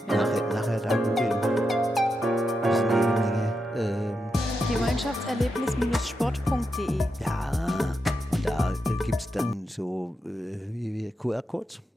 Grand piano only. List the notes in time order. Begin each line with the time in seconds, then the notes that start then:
Already playing: C#3 C#4 D#4 F4 A#4 C5
0.09 A#2 A#3 C#4 G#4 C5
0.89 A#2 A#3 C#4 G#4 C5
1.42 A#2 A#3 C#4 G#4 C5
2.21 A#2 A#3 F4 G4 C#5
2.63 A#2 A#3 F4 G4 C#5
2.89 A#2 A#3 F4 G4 A#4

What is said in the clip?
Ja. Nachher, nachher da googeln. Das sind jede Menge. Ähm, Gemeinschaftserlebnis-sport.de. ja, und da äh, gibt es dann so äh, QR-Codes